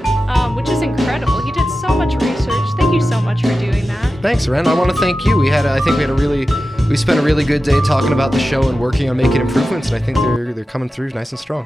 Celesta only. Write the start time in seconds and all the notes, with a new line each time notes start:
0.04 A5
0.34 A#5
1.27 C#6
1.58 C6
1.88 A#5
2.50 C#6
2.81 C6
4.66 C#6
4.97 D#6
5.28 C6
5.79 D6
5.88 E6
6.51 E6
7.72 D6
10.16 C6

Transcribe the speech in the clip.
um, which is incredible. He did so much research. Thank you so much for doing that. Thanks, Ren. I want to thank you. We had, a, I think, we had a really, we spent a really good day talking about the show and working on making improvements, and I think they're they're coming through nice and strong.